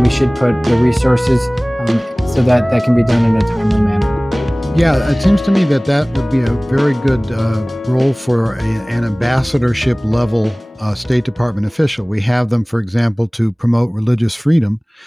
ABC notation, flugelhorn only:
X:1
M:4/4
L:1/16
Q:1/4=98
K:C#dor
V:1 name="Flugelhorn"
G4 A2 B4 c4 z2 | e4 A3 G6 z3 | z16 | z16 |
z16 | z16 |]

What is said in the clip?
we should put the resources um, so that that can be done in a timely manner. Yeah, it seems to me that that would be a very good uh, role for a, an ambassadorship level uh, State Department official. We have them, for example, to promote religious freedom.